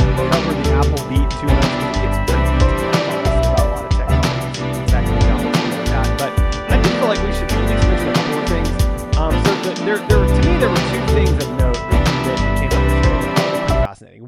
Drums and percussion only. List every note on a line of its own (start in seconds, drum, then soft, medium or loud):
0.00 kick loud
0.17 shaker soft
0.32 snare loud
0.32 clap medium
0.32 closed hi-hat medium
0.32 shaker medium
0.50 shaker medium
0.64 closed hi-hat medium
0.64 shaker medium
0.82 closed hi-hat medium
0.82 shaker medium
0.97 closed hi-hat loud
0.97 shaker medium
1.16 kick loud
1.16 shaker medium
1.31 closed hi-hat medium
1.48 kick medium
1.48 shaker medium
1.62 snare loud
1.62 clap loud
1.62 closed hi-hat medium
1.62 shaker medium
1.81 shaker medium
1.94 closed hi-hat medium
2.13 shaker medium
2.28 closed hi-hat medium
2.28 shaker medium
2.45 shaker medium
2.60 kick loud
2.60 closed hi-hat medium
2.78 shaker medium
2.93 snare loud
2.93 clap medium
2.93 closed hi-hat medium
2.93 shaker medium
3.11 shaker medium
3.25 kick medium
3.25 closed hi-hat medium
3.25 shaker medium
3.43 closed hi-hat medium
3.43 shaker medium
3.57 kick loud
3.57 closed hi-hat loud
3.57 shaker medium
3.76 shaker medium
3.91 kick loud
3.91 closed hi-hat medium
4.09 shaker medium
4.23 snare loud
4.23 clap loud
4.23 closed hi-hat medium
4.23 shaker medium
4.41 shaker medium
4.54 closed hi-hat medium
4.74 shaker medium
4.88 kick loud
4.88 closed hi-hat medium
4.88 shaker medium
5.06 shaker medium
5.21 kick loud
5.21 closed hi-hat medium
5.38 shaker medium
5.54 snare loud
5.54 clap medium
5.54 closed hi-hat medium
5.54 shaker medium
5.72 shaker medium
5.86 closed hi-hat medium
5.86 shaker medium
6.04 closed hi-hat medium
6.04 shaker soft
6.19 closed hi-hat loud
6.19 shaker medium
6.37 kick loud
6.37 shaker medium
6.52 closed hi-hat medium
6.70 kick medium
6.70 shaker medium
6.84 snare loud
6.84 clap loud
6.84 closed hi-hat medium
6.84 shaker medium
7.02 shaker medium
7.15 closed hi-hat medium
7.35 shaker medium
7.49 closed hi-hat medium
7.49 shaker medium
7.67 shaker medium
7.82 kick loud
7.82 closed hi-hat medium
8.00 shaker medium
8.15 snare loud
8.15 clap medium
8.15 closed hi-hat medium
8.15 shaker medium
8.33 shaker medium
8.47 closed hi-hat medium
8.47 shaker medium
8.65 closed hi-hat medium
8.65 shaker soft
8.79 kick loud
8.79 closed hi-hat medium
8.79 shaker medium
8.98 shaker medium
9.13 kick loud
9.13 closed hi-hat medium
9.30 shaker medium
9.45 snare loud
9.45 clap medium
9.45 closed hi-hat medium
9.45 shaker medium
9.63 closed hi-hat medium
9.63 shaker medium
9.76 closed hi-hat medium
9.96 shaker medium
10.10 kick loud
10.10 closed hi-hat medium
10.10 shaker medium
10.28 shaker medium
10.43 kick loud
10.43 closed hi-hat medium
10.61 shaker medium
10.76 snare loud
10.76 clap medium
10.76 closed hi-hat medium
10.76 shaker medium
10.94 shaker medium
11.08 closed hi-hat medium
11.08 shaker medium
11.26 closed hi-hat medium
11.26 shaker medium
11.40 closed hi-hat medium
11.40 shaker medium
11.59 kick loud
11.59 shaker medium
11.74 closed hi-hat medium
11.91 kick medium
11.91 shaker medium
12.06 snare loud
12.06 clap loud
12.06 closed hi-hat medium
12.06 shaker medium
12.24 shaker medium
12.37 closed hi-hat medium
12.57 shaker medium
12.71 closed hi-hat medium
12.71 shaker medium
12.89 shaker medium
13.03 kick loud
13.03 closed hi-hat medium
13.21 shaker medium
13.37 snare loud
13.37 clap medium
13.37 closed hi-hat medium
13.37 shaker medium
13.54 shaker medium
13.68 kick medium
13.68 closed hi-hat medium
13.68 shaker medium